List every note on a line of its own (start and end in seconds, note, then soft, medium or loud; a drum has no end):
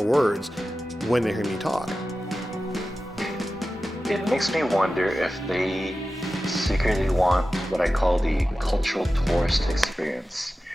0.00 1.43 E2 medium
0.00 1.43 E3 medium
0.00 1.43 B3 medium
0.00 1.43 G4 medium
0.00 4.88 B4 medium
0.00 riser medium
0.14 0.47 B3 medium
0.14 0.47 B4 medium
0.14 snare soft
0.14 closed hi-hat medium
0.35 closed hi-hat soft
0.57 1.14 B3 medium
0.57 1.14 B4 medium
0.57 snare soft
0.57 closed hi-hat medium
0.68 closed hi-hat soft
0.79 closed hi-hat medium
0.90 shaker soft
1.01 snare medium
1.01 closed hi-hat medium
1.23 1.79 F#3 medium
1.23 1.79 F#4 medium
1.23 closed hi-hat medium
1.44 3.16 B2 medium
1.44 3.16 F#3 medium
1.44 3.16 D4 medium
1.44 3.16 F#5 medium
1.44 snare medium
1.44 closed hi-hat medium
1.66 closed hi-hat medium
1.70 closed hi-hat medium
1.73 closed hi-hat medium
1.88 2.44 F#3 medium
1.88 2.44 F#4 medium
1.88 snare medium
1.88 closed hi-hat medium
2.10 closed hi-hat medium
2.31 snare medium
2.31 closed hi-hat medium
2.42 closed hi-hat soft
2.53 3.10 F#3 medium
2.53 3.10 F#4 medium
2.53 closed hi-hat medium
2.75 snare medium
2.75 closed hi-hat medium
2.96 closed hi-hat medium
3.18 4.90 E2 medium
3.18 4.90 E3 medium
3.18 3.51 G3 medium
3.18 4.90 B3 medium
3.18 6.63 G4 medium
3.18 3.51 G4 loud
3.18 snare medium
3.18 closed hi-hat medium
3.40 snare medium
3.40 closed hi-hat medium
3.44 closed hi-hat medium
3.47 closed hi-hat medium
3.62 3.95 A3 medium
3.62 3.95 A4 medium
3.62 snare medium
3.62 closed hi-hat medium
3.83 snare medium
3.83 closed hi-hat soft
4.05 4.62 G3 medium
4.05 4.62 G4 medium
4.05 snare medium
4.05 closed hi-hat medium
4.16 closed hi-hat soft
4.27 snare medium
4.27 closed hi-hat medium
4.38 shaker medium
4.49 snare medium
4.49 closed hi-hat medium
4.70 4.92 E3 medium
4.70 4.92 E4 medium
4.70 snare medium
4.70 closed hi-hat medium
4.92 6.64 C2 medium
4.92 6.64 C3 medium
4.92 6.64 G3 medium
4.92 6.64 E4 medium
6.23 snare medium
6.34 snare medium
6.44 snare medium
6.55 snare medium
6.66 6.97 E1 medium
6.66 9.93 G3 medium
6.66 9.93 B3 medium
6.66 9.93 E4 medium
6.66 kick loud
6.66 closed hi-hat medium
6.66 crash loud
6.66 impact medium
6.88 closed hi-hat medium
6.91 closed hi-hat medium
6.95 7.19 E1 medium
6.95 closed hi-hat medium
7.09 closed hi-hat medium
7.31 7.42 E4 medium
7.31 7.42 B4 medium
7.31 7.42 E5 loud
7.31 kick loud
7.31 open hi-hat medium
7.53 snare loud
7.53 closed hi-hat medium
7.64 closed hi-hat soft
7.75 closed hi-hat medium
7.86 8.49 E1 loud
7.86 shaker medium
7.96 closed hi-hat medium
8.18 closed hi-hat medium
8.40 kick loud
8.40 closed hi-hat medium
8.51 8.82 E1 loud
8.62 closed hi-hat medium
8.65 closed hi-hat medium
8.69 closed hi-hat medium
8.83 closed hi-hat medium
9.05 9.25 E1 loud
9.05 9.22 E4 loud
9.05 9.22 B4 medium
9.05 9.22 E5 loud
9.05 kick loud
9.05 open hi-hat medium
9.27 9.58 E1 loud
9.27 snare loud
9.27 closed hi-hat medium
9.38 closed hi-hat soft
9.49 kick loud
9.49 snare medium
9.49 closed hi-hat medium
9.49 zap medium
9.60 9.80 G1 loud
9.70 closed hi-hat medium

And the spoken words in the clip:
words when they hear me talk. It makes me wonder if they secretly want what I call the cultural tourist experience,